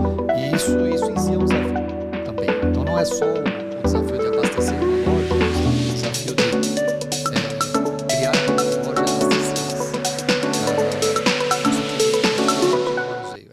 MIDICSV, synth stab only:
0, 0, Header, 1, 2, 480
1, 0, Start_track
1, 0, Key_signature, 2, "minor"
1, 0, Tempo, 487805
1, 45, Time_signature, 4, 2, 24, 8
1, 13142, End_track
2, 0, Start_track
2, 0, Title_t, "Synth stab"
2, 0, Program_c, 0, 62
2, 658, Note_on_c, 0, 40, 75
2, 659, Note_on_c, 0, 55, 71
2, 660, Note_on_c, 0, 59, 70
2, 661, Note_on_c, 0, 62, 73
2, 662, Note_on_c, 0, 66, 86
2, 1107, Note_off_c, 0, 40, 0
2, 1107, Note_off_c, 0, 55, 0
2, 1108, Note_off_c, 0, 59, 0
2, 1108, Note_off_c, 0, 62, 0
2, 1109, Note_off_c, 0, 66, 0
2, 1138, Note_on_c, 0, 40, 89
2, 1139, Note_on_c, 0, 55, 85
2, 1140, Note_on_c, 0, 59, 85
2, 1142, Note_on_c, 0, 62, 89
2, 1143, Note_on_c, 0, 66, 108
2, 1219, Note_off_c, 0, 40, 0
2, 1219, Note_off_c, 0, 55, 0
2, 1220, Note_off_c, 0, 59, 0
2, 1220, Note_off_c, 0, 62, 0
2, 1221, Note_off_c, 0, 66, 0
2, 1243, Note_on_c, 0, 40, 83
2, 1243, Note_on_c, 0, 55, 75
2, 1245, Note_on_c, 0, 59, 71
2, 1246, Note_on_c, 0, 62, 73
2, 1247, Note_on_c, 0, 66, 91
2, 1347, Note_off_c, 0, 40, 0
2, 1348, Note_off_c, 0, 55, 0
2, 1348, Note_off_c, 0, 59, 0
2, 1349, Note_off_c, 0, 62, 0
2, 1349, Note_off_c, 0, 66, 0
2, 1377, Note_on_c, 0, 40, 92
2, 1379, Note_on_c, 0, 55, 90
2, 1381, Note_on_c, 0, 59, 92
2, 1383, Note_on_c, 0, 62, 86
2, 1385, Note_on_c, 0, 66, 111
2, 2546, Note_off_c, 0, 40, 0
2, 2547, Note_off_c, 0, 55, 0
2, 2549, Note_off_c, 0, 59, 0
2, 2550, Note_off_c, 0, 62, 0
2, 2551, Note_off_c, 0, 66, 0
2, 2578, Note_on_c, 0, 40, 86
2, 2579, Note_on_c, 0, 55, 80
2, 2580, Note_on_c, 0, 59, 80
2, 2581, Note_on_c, 0, 62, 78
2, 2583, Note_on_c, 0, 66, 99
2, 2817, Note_off_c, 0, 40, 0
2, 2817, Note_off_c, 0, 55, 0
2, 2818, Note_off_c, 0, 59, 0
2, 2818, Note_off_c, 0, 62, 0
2, 2819, Note_off_c, 0, 66, 0
2, 3779, Note_on_c, 0, 40, 103
2, 3780, Note_on_c, 0, 55, 92
2, 3781, Note_on_c, 0, 59, 90
2, 3782, Note_on_c, 0, 62, 92
2, 3783, Note_on_c, 0, 67, 103
2, 3916, Note_off_c, 0, 40, 0
2, 3916, Note_off_c, 0, 55, 0
2, 3917, Note_off_c, 0, 59, 0
2, 3917, Note_off_c, 0, 62, 0
2, 3918, Note_off_c, 0, 67, 0
2, 4498, Note_on_c, 0, 40, 81
2, 4499, Note_on_c, 0, 55, 72
2, 4500, Note_on_c, 0, 59, 71
2, 4501, Note_on_c, 0, 62, 71
2, 4502, Note_on_c, 0, 66, 88
2, 4947, Note_off_c, 0, 40, 0
2, 4948, Note_off_c, 0, 55, 0
2, 4948, Note_off_c, 0, 59, 0
2, 4948, Note_off_c, 0, 62, 0
2, 4949, Note_off_c, 0, 66, 0
2, 4978, Note_on_c, 0, 40, 98
2, 4979, Note_on_c, 0, 55, 91
2, 4980, Note_on_c, 0, 59, 88
2, 4980, Note_on_c, 0, 62, 86
2, 4982, Note_on_c, 0, 66, 103
2, 5058, Note_off_c, 0, 40, 0
2, 5059, Note_off_c, 0, 55, 0
2, 5059, Note_off_c, 0, 59, 0
2, 5060, Note_off_c, 0, 62, 0
2, 5061, Note_off_c, 0, 66, 0
2, 5217, Note_on_c, 0, 40, 82
2, 5218, Note_on_c, 0, 55, 75
2, 5219, Note_on_c, 0, 59, 79
2, 5221, Note_on_c, 0, 62, 76
2, 5221, Note_on_c, 0, 66, 90
2, 5426, Note_off_c, 0, 40, 0
2, 5427, Note_off_c, 0, 55, 0
2, 5428, Note_off_c, 0, 59, 0
2, 5428, Note_off_c, 0, 62, 0
2, 5429, Note_off_c, 0, 66, 0
2, 5457, Note_on_c, 0, 40, 77
2, 5458, Note_on_c, 0, 55, 70
2, 5459, Note_on_c, 0, 59, 70
2, 5460, Note_on_c, 0, 62, 70
2, 5462, Note_on_c, 0, 67, 85
2, 5538, Note_off_c, 0, 40, 0
2, 5539, Note_off_c, 0, 55, 0
2, 5539, Note_off_c, 0, 59, 0
2, 5540, Note_off_c, 0, 62, 0
2, 5540, Note_off_c, 0, 67, 0
2, 5561, Note_on_c, 0, 47, 80
2, 5562, Note_on_c, 0, 57, 76
2, 5563, Note_on_c, 0, 61, 72
2, 5564, Note_on_c, 0, 62, 74
2, 5565, Note_on_c, 0, 66, 87
2, 6043, Note_off_c, 0, 47, 0
2, 6044, Note_off_c, 0, 57, 0
2, 6044, Note_off_c, 0, 61, 0
2, 6045, Note_off_c, 0, 62, 0
2, 6045, Note_off_c, 0, 66, 0
2, 6418, Note_on_c, 0, 57, 92
2, 6419, Note_on_c, 0, 61, 78
2, 6420, Note_on_c, 0, 62, 77
2, 6422, Note_on_c, 0, 66, 98
2, 6656, Note_off_c, 0, 57, 0
2, 6657, Note_off_c, 0, 61, 0
2, 6657, Note_off_c, 0, 62, 0
2, 6658, Note_off_c, 0, 66, 0
2, 7618, Note_on_c, 0, 57, 97
2, 7619, Note_on_c, 0, 61, 90
2, 7620, Note_on_c, 0, 62, 94
2, 7622, Note_on_c, 0, 69, 106
2, 7755, Note_off_c, 0, 57, 0
2, 7756, Note_off_c, 0, 61, 0
2, 7757, Note_off_c, 0, 62, 0
2, 7757, Note_off_c, 0, 69, 0
2, 8338, Note_on_c, 0, 57, 81
2, 8340, Note_on_c, 0, 61, 72
2, 8341, Note_on_c, 0, 62, 72
2, 8342, Note_on_c, 0, 66, 87
2, 8787, Note_off_c, 0, 57, 0
2, 8788, Note_off_c, 0, 61, 0
2, 8788, Note_off_c, 0, 62, 0
2, 8789, Note_off_c, 0, 66, 0
2, 8819, Note_on_c, 0, 57, 95
2, 8820, Note_on_c, 0, 61, 83
2, 8822, Note_on_c, 0, 62, 85
2, 8823, Note_on_c, 0, 66, 104
2, 8899, Note_off_c, 0, 57, 0
2, 8900, Note_off_c, 0, 61, 0
2, 8900, Note_off_c, 0, 62, 0
2, 8901, Note_off_c, 0, 66, 0
2, 8922, Note_on_c, 0, 57, 80
2, 8924, Note_on_c, 0, 61, 77
2, 8925, Note_on_c, 0, 62, 74
2, 8927, Note_on_c, 0, 66, 88
2, 9027, Note_off_c, 0, 57, 0
2, 9028, Note_off_c, 0, 61, 0
2, 9028, Note_off_c, 0, 62, 0
2, 9029, Note_off_c, 0, 66, 0
2, 9056, Note_on_c, 0, 57, 96
2, 9059, Note_on_c, 0, 61, 90
2, 9062, Note_on_c, 0, 62, 92
2, 9064, Note_on_c, 0, 66, 106
2, 10226, Note_off_c, 0, 57, 0
2, 10227, Note_off_c, 0, 61, 0
2, 10229, Note_off_c, 0, 62, 0
2, 10230, Note_off_c, 0, 66, 0
2, 10258, Note_on_c, 0, 57, 87
2, 10260, Note_on_c, 0, 61, 81
2, 10261, Note_on_c, 0, 62, 81
2, 10263, Note_on_c, 0, 66, 94
2, 10496, Note_off_c, 0, 57, 0
2, 10497, Note_off_c, 0, 61, 0
2, 10498, Note_off_c, 0, 62, 0
2, 10499, Note_off_c, 0, 66, 0
2, 11459, Note_on_c, 0, 57, 101
2, 11460, Note_on_c, 0, 61, 94
2, 11462, Note_on_c, 0, 62, 91
2, 11463, Note_on_c, 0, 69, 113
2, 11596, Note_off_c, 0, 57, 0
2, 11597, Note_off_c, 0, 61, 0
2, 11597, Note_off_c, 0, 62, 0
2, 11598, Note_off_c, 0, 69, 0
2, 12179, Note_on_c, 0, 57, 81
2, 12180, Note_on_c, 0, 61, 73
2, 12182, Note_on_c, 0, 62, 73
2, 12184, Note_on_c, 0, 66, 91
2, 12524, Note_off_c, 0, 57, 0
2, 12525, Note_off_c, 0, 61, 0
2, 12525, Note_off_c, 0, 62, 0
2, 12526, Note_off_c, 0, 66, 0
2, 13142, End_track
0, 0, End_of_file